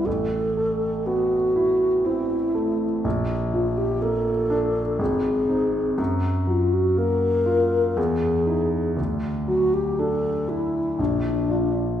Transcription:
<<
  \new Staff \with { instrumentName = "Alto flute" } { \time 3/4 \key a \dorian \tempo 4 = 60 a'4 fis'4 e'4 | r8 f'16 g'16 a'4 aes'4 | r8 eis'16 fis'16 ais'4 gis'4 | r8 fis'16 g'16 a'8 e'8 d'4 | }
  \new Staff \with { instrumentName = "Grand piano" } { \time 3/4 \key a \dorian a,,8 a8 b8 e'8 c'8 a8 | bes,,8 f8 bes8 d'8 aes,,8 <c' ees'>8 | fis,8 fis8 ais8 eis'8 e,8 <dis' e'>8 | d,8 fis8 d'8 e'8 bes,,8 <d' f'>8 | }
>>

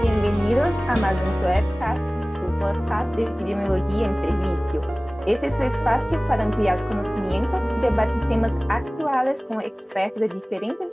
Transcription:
<<
  \new Staff \with { instrumentName = "Analog synth pad" } { \time 6/8 \key dis \minor \tempo 4. = 66 <ais' dis'' ais'' cis'''>2. | r2. | r2. | r2. |
r2. | }
  \new Staff \with { instrumentName = "Flugelhorn" } { \time 6/8 \key dis \minor gis'8 fis'8 eis'8 fis'4 r8 | gis'4 ais'8 eis'4 fis'8 | gis'2~ gis'8 r8 | ais'4 b'8 fis'4 gis'8 |
ais'2~ ais'8 r8 | }
  \new Staff \with { instrumentName = "Grand piano" } { \time 6/8 \key dis \minor fis8 cis'8 dis'8 fis8 cis'8 dis'8 | dis8 ais8 dis8 ais8 dis8 ais8 | cis8 cis'8 eis'8 cis'8 <eis' eis''>8 <cis' cis''>8 | gis8 dis'8 gis8 dis'8 gis8 dis'8 |
cis8 ais8 cis8 cis8 eis'8 gis'8 | }
  \new Staff \with { instrumentName = "Fingered electric bass" } { \clef bass \time 6/8 \key dis \minor fis,,4. cis,4. | dis,4 dis,2 | cis,4 cis,2 | gis,,4 gis,,2 |
cis,4 cis,8 cis,4 r8 | }
  \new DrumStaff \with { instrumentName = "Drums" } \drummode { \time 6/8 <bd cymr>8 cymr8 cymr8 <cymr sn>8 cymr8 <bd cymr>8 | r4. r4. | r4. r4. | r4. r4. |
r4. r4. | }
>>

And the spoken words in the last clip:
Bienvenidos a Amazon Webcast, su podcast de epidemiología en servicio. Este es su espacio para ampliar conocimientos y debatir temas actuales con expertos de diferentes